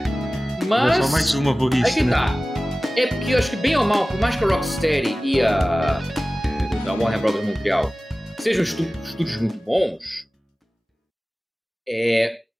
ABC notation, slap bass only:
X:1
M:4/4
L:1/16
Q:"Swing 16ths" 1/4=108
K:C#dor
V:1 name="Slap bass" clef=bass
C,,2 C,,2 z2 A,,,2 C,,2 C,,2 A,,,2 F,,,2- | F,,,2 F,,,2 z2 G,,,3 z G,,,2 z E,,, G,,, =G,,, | F,,,2 F,,,2 z2 F,,,2 E,,,2 F,,,2 F,,,2 =D,,2 | C,,2 C,,2 z2 C,,3 z G,,,2 z A,,, D,, =D,, |
C,,2 C,,2 z2 A,,,2 C,,2 C,,2 A,,,2 =D,,2 |]